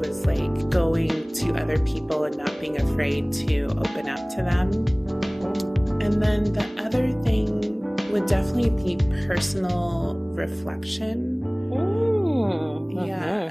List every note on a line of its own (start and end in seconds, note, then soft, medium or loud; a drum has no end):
0.00 0.21 E1 loud
0.00 0.39 G3 medium
0.00 0.40 B3 medium
0.00 0.38 D4 medium
0.00 0.40 F#4 medium
0.00 0.23 G4 soft
0.00 0.40 A4 medium
0.00 0.40 B4 medium
0.00 0.39 C#5 medium
0.00 0.39 D5 medium
0.00 closed hi-hat medium
0.00 shaker soft
0.24 0.37 F#1 medium
0.24 0.58 E4 medium
0.24 0.57 G4 medium
0.24 kick medium
0.35 0.90 G1 medium
0.35 1.23 A#3 medium
0.35 1.23 C4 medium
0.35 1.24 D4 medium
0.35 1.24 F4 medium
0.35 shaker medium
0.40 1.25 A4 medium
0.60 shaker soft
0.72 kick medium
0.72 closed hi-hat medium
0.72 shaker soft
0.93 1.06 A1 medium
0.93 shaker soft
1.07 snare loud
1.07 shaker medium
1.28 shaker soft
1.38 2.06 A1 medium
1.38 2.08 B3 medium
1.38 2.09 C4 medium
1.38 2.10 D4 medium
1.38 2.10 E4 medium
1.38 closed hi-hat medium
1.38 shaker medium
1.38 shaker soft
1.43 2.11 G4 loud
1.75 kick loud
1.75 shaker medium
1.96 shaker soft
2.11 2.44 A4 medium
2.11 2.44 C5 medium
2.11 closed hi-hat medium
2.11 shaker soft
2.32 shaker soft
2.45 2.65 B4 medium
2.45 2.65 D5 medium
2.45 snare loud
2.45 shaker medium
2.47 shaker medium
2.65 2.82 G4 soft
2.65 2.99 B4 medium
2.65 shaker soft
2.78 3.44 F#1 loud
2.78 3.91 A3 medium
2.78 3.91 B3 medium
2.78 3.92 C#4 medium
2.78 3.92 E4 medium
2.78 kick medium
2.78 closed hi-hat medium
2.78 shaker soft
2.83 2.89 G4 medium
2.90 3.96 G#4 loud
3.11 shaker medium
3.13 shaker medium
3.35 shaker soft
3.48 kick medium
3.48 closed hi-hat medium
3.48 shaker soft
3.69 3.82 G#1 medium
3.69 shaker soft
3.84 4.03 G#5 medium
3.84 snare loud
3.84 shaker medium
4.04 4.17 F#5 medium
4.04 shaker soft
4.16 4.49 E5 medium
4.16 closed hi-hat medium
4.16 shaker soft
4.39 4.51 B1 medium
4.50 5.72 E1 loud
4.50 4.89 G3 medium
4.50 4.90 B3 medium
4.50 4.90 D4 medium
4.50 4.91 F#4 medium
4.50 kick loud
4.50 shaker medium
4.55 4.91 A4 medium
4.72 shaker soft
4.87 kick medium
4.87 closed hi-hat medium
4.87 shaker soft
5.06 5.29 G3 medium
5.06 5.30 B3 medium
5.06 5.31 D4 medium
5.06 5.31 F#4 medium
5.06 shaker soft
5.10 5.32 A4 medium
5.21 snare loud
5.21 shaker medium
5.23 shaker medium
5.40 5.89 G3 medium
5.40 5.89 B3 medium
5.40 5.87 D4 medium
5.40 5.91 F#4 medium
5.40 shaker soft
5.45 5.89 A4 medium
5.55 closed hi-hat medium
5.55 shaker soft
5.76 5.89 F#1 medium
5.76 kick medium
5.86 6.74 A#3 medium
5.86 6.74 C4 medium
5.86 6.75 D4 medium
5.86 shaker medium
5.88 6.42 G1 loud
5.88 6.76 F4 medium
5.88 6.76 A4 medium
5.88 shaker medium
6.11 shaker soft
6.24 kick medium
6.24 closed hi-hat medium
6.24 shaker soft
6.45 6.58 A1 medium
6.45 shaker soft
6.59 snare loud
6.59 shaker medium
6.79 shaker soft
6.92 7.58 A1 medium
6.92 7.61 G3 medium
6.92 7.62 C4 medium
6.92 closed hi-hat medium
6.92 shaker soft
6.93 7.62 D4 medium
6.93 7.63 E4 medium
6.93 7.64 B4 medium
6.93 shaker medium
7.26 kick loud
7.26 shaker medium
7.46 shaker soft
7.62 closed hi-hat medium
7.62 shaker soft
7.81 8.05 G3 medium
7.81 8.05 C4 medium
7.81 8.06 D4 medium
7.81 8.06 E4 medium
7.85 8.07 B4 medium
7.97 snare loud
7.97 shaker medium
7.98 shaker medium
8.16 8.29 G3 medium
8.16 8.30 C4 medium
8.16 8.31 D4 medium
8.16 8.32 E4 medium
8.16 shaker soft
8.20 8.32 B4 medium
8.30 8.96 E1 medium
8.30 9.43 G3 medium
8.30 9.43 B3 medium
8.30 9.44 D4 medium
8.30 9.44 F#4 medium
8.30 kick medium
8.30 closed hi-hat medium
8.30 shaker soft
8.35 9.45 A4 loud
8.53 shaker soft
8.62 shaker medium
8.64 kick medium
8.64 shaker medium
8.87 shaker soft
8.99 9.33 F#1 medium
8.99 kick medium
8.99 closed hi-hat medium
8.99 shaker soft
9.21 shaker soft
9.35 9.55 G1 medium
9.35 shaker medium
9.36 snare loud
9.36 shaker medium
9.56 shaker soft
9.68 9.89 A1 medium
9.68 closed hi-hat medium
9.68 shaker soft
9.91 10.03 B1 medium
10.00 11.02 E2 medium
10.00 11.03 G3 medium
10.00 11.03 B3 medium
10.00 11.04 D4 medium
10.00 11.04 F#4 medium
10.05 11.05 A4 medium
11.41 11.70 G2 medium
11.41 11.71 A#3 medium
11.41 11.71 C4 medium
11.41 11.72 D4 medium
11.41 11.72 F4 medium
11.45 11.72 A4 medium
11.74 12.28 G2 medium
11.74 12.29 A#3 medium
11.74 12.29 C4 medium
11.74 12.30 D4 medium
11.74 12.30 F4 medium
11.78 12.30 A4 medium
12.45 13.30 A2 medium
12.45 13.30 B3 medium
12.45 13.30 C4 medium
12.45 13.30 D4 medium
12.45 13.30 E4 medium
12.49 13.30 G4 medium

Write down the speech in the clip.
was like going to other people and not being afraid to open up to them. Mm. And then the other thing would definitely be personal reflection. Mm, yeah.